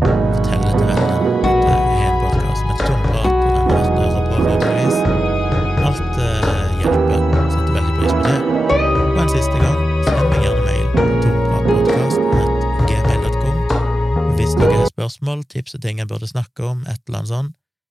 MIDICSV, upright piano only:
0, 0, Header, 1, 2, 480
1, 0, Start_track
1, 0, Key_signature, 5, "minor"
1, 0, Tempo, 909091
1, 29, Time_signature, 4, 2, 24, 8
1, 7859, End_track
2, 0, Start_track
2, 0, Title_t, "Upright piano"
2, 0, Program_c, 0, 0
2, 0, Control_c, 0, 64, 127
2, 10, Note_on_c, 0, 47, 82
2, 19, Note_on_c, 0, 54, 79
2, 29, Note_on_c, 0, 56, 77
2, 36, Control_c, 0, 64, 0
2, 41, Note_on_c, 0, 58, 74
2, 49, Note_on_c, 0, 63, 85
2, 141, Control_c, 0, 64, 127
2, 366, Note_off_c, 0, 47, 0
2, 371, Note_off_c, 0, 54, 0
2, 376, Note_off_c, 0, 56, 0
2, 382, Note_off_c, 0, 58, 0
2, 386, Note_off_c, 0, 63, 0
2, 389, Note_on_c, 0, 47, 76
2, 400, Note_on_c, 0, 54, 70
2, 406, Note_on_c, 0, 56, 77
2, 417, Note_on_c, 0, 58, 71
2, 430, Note_on_c, 0, 63, 86
2, 617, Note_off_c, 0, 47, 0
2, 623, Note_off_c, 0, 54, 0
2, 625, Note_on_c, 0, 46, 51
2, 626, Note_off_c, 0, 56, 0
2, 632, Note_off_c, 0, 58, 0
2, 634, Note_on_c, 0, 54, 56
2, 638, Note_off_c, 0, 63, 0
2, 644, Note_on_c, 0, 56, 61
2, 654, Note_on_c, 0, 58, 62
2, 660, Note_on_c, 0, 59, 64
2, 665, Note_off_c, 0, 46, 0
2, 665, Note_on_c, 0, 66, 74
2, 1520, Note_off_c, 0, 54, 0
2, 1525, Note_off_c, 0, 56, 0
2, 1530, Note_off_c, 0, 58, 0
2, 1533, Note_off_c, 0, 59, 0
2, 1536, Note_off_c, 0, 66, 0
2, 1931, Note_on_c, 0, 52, 72
2, 1943, Note_on_c, 0, 54, 61
2, 1951, Note_on_c, 0, 56, 62
2, 1955, Control_c, 0, 64, 0
2, 1960, Note_on_c, 0, 59, 64
2, 1972, Note_on_c, 0, 63, 76
2, 2048, Control_c, 0, 64, 127
2, 2287, Note_off_c, 0, 52, 0
2, 2293, Note_off_c, 0, 54, 0
2, 2297, Note_off_c, 0, 56, 0
2, 2301, Note_off_c, 0, 59, 0
2, 2307, Note_off_c, 0, 63, 0
2, 2312, Note_on_c, 0, 52, 83
2, 2322, Note_on_c, 0, 54, 71
2, 2332, Note_on_c, 0, 56, 76
2, 2341, Note_on_c, 0, 59, 69
2, 2350, Note_on_c, 0, 63, 93
2, 2539, Note_off_c, 0, 52, 0
2, 2544, Note_off_c, 0, 54, 0
2, 2549, Note_off_c, 0, 56, 0
2, 2552, Note_on_c, 0, 52, 77
2, 2554, Note_off_c, 0, 59, 0
2, 2558, Note_off_c, 0, 63, 0
2, 2562, Note_on_c, 0, 54, 75
2, 2571, Note_on_c, 0, 56, 74
2, 2580, Note_on_c, 0, 59, 65
2, 2593, Note_on_c, 0, 63, 90
2, 3439, Note_off_c, 0, 52, 0
2, 3444, Note_off_c, 0, 54, 0
2, 3449, Note_off_c, 0, 56, 0
2, 3453, Note_off_c, 0, 59, 0
2, 3460, Note_off_c, 0, 63, 0
2, 3613, Note_on_c, 0, 52, 96
2, 3622, Note_on_c, 0, 58, 89
2, 3631, Note_on_c, 0, 59, 87
2, 3636, Control_c, 0, 64, 0
2, 3642, Note_on_c, 0, 61, 83
2, 3653, Note_on_c, 0, 67, 102
2, 3718, Control_c, 0, 64, 127
2, 4188, Note_off_c, 0, 52, 0
2, 4193, Note_off_c, 0, 58, 0
2, 4197, Note_off_c, 0, 59, 0
2, 4203, Note_off_c, 0, 61, 0
2, 4208, Note_off_c, 0, 67, 0
2, 4234, Note_on_c, 0, 52, 78
2, 4243, Note_on_c, 0, 58, 75
2, 4252, Note_on_c, 0, 59, 81
2, 4265, Note_on_c, 0, 61, 70
2, 4274, Note_on_c, 0, 64, 96
2, 4460, Note_off_c, 0, 52, 0
2, 4465, Note_off_c, 0, 58, 0
2, 4469, Note_off_c, 0, 59, 0
2, 4472, Note_on_c, 0, 52, 67
2, 4476, Note_off_c, 0, 61, 0
2, 4480, Note_off_c, 0, 64, 0
2, 4484, Note_on_c, 0, 58, 59
2, 4492, Note_on_c, 0, 59, 60
2, 4503, Note_on_c, 0, 61, 56
2, 4514, Note_on_c, 0, 63, 70
2, 5359, Note_off_c, 0, 52, 0
2, 5365, Note_off_c, 0, 58, 0
2, 5369, Note_off_c, 0, 59, 0
2, 5375, Note_off_c, 0, 61, 0
2, 5380, Note_off_c, 0, 63, 0
2, 5776, Note_on_c, 0, 53, 63
2, 5787, Note_on_c, 0, 56, 64
2, 5797, Control_c, 0, 64, 0
2, 5797, Note_on_c, 0, 58, 68
2, 5806, Note_on_c, 0, 61, 61
2, 5817, Note_on_c, 0, 68, 77
2, 5881, Control_c, 0, 64, 127
2, 6130, Note_off_c, 0, 53, 0
2, 6135, Note_off_c, 0, 56, 0
2, 6140, Note_off_c, 0, 58, 0
2, 6144, Note_off_c, 0, 61, 0
2, 6150, Note_off_c, 0, 68, 0
2, 6153, Note_on_c, 0, 53, 72
2, 6160, Note_on_c, 0, 56, 67
2, 6170, Note_on_c, 0, 58, 68
2, 6182, Note_on_c, 0, 61, 62
2, 6191, Note_on_c, 0, 68, 76
2, 6379, Note_off_c, 0, 53, 0
2, 6383, Note_off_c, 0, 56, 0
2, 6388, Note_off_c, 0, 58, 0
2, 6392, Note_on_c, 0, 53, 66
2, 6394, Note_off_c, 0, 61, 0
2, 6398, Note_off_c, 0, 68, 0
2, 6401, Note_on_c, 0, 56, 62
2, 6414, Note_on_c, 0, 58, 56
2, 6419, Note_on_c, 0, 61, 56
2, 6431, Note_on_c, 0, 68, 66
2, 7279, Note_off_c, 0, 53, 0
2, 7283, Note_off_c, 0, 56, 0
2, 7290, Note_off_c, 0, 58, 0
2, 7293, Note_off_c, 0, 61, 0
2, 7298, Note_off_c, 0, 68, 0
2, 7692, Note_on_c, 0, 54, 68
2, 7702, Note_on_c, 0, 56, 63
2, 7713, Note_on_c, 0, 59, 65
2, 7715, Control_c, 0, 64, 0
2, 7721, Note_on_c, 0, 63, 62
2, 7732, Note_on_c, 0, 68, 75
2, 7821, Control_c, 0, 64, 127
2, 7859, Note_off_c, 0, 54, 0
2, 7859, Note_off_c, 0, 56, 0
2, 7859, Note_off_c, 0, 59, 0
2, 7859, Note_off_c, 0, 63, 0
2, 7859, Note_off_c, 0, 68, 0
2, 7859, End_track
0, 0, End_of_file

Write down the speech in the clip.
forteller til vennene at eh, jeg har en podkast som heter Tomprat, og den er verdt å høre på, forhåpentligvis. Alt uh, hjelper. Setter veldig pris på det. Og en siste gang, send meg gjerne mail på tompratpodkast at gmail.com hvis dere har spørsmål, tips og ting jeg burde snakke om, et eller annet sånt.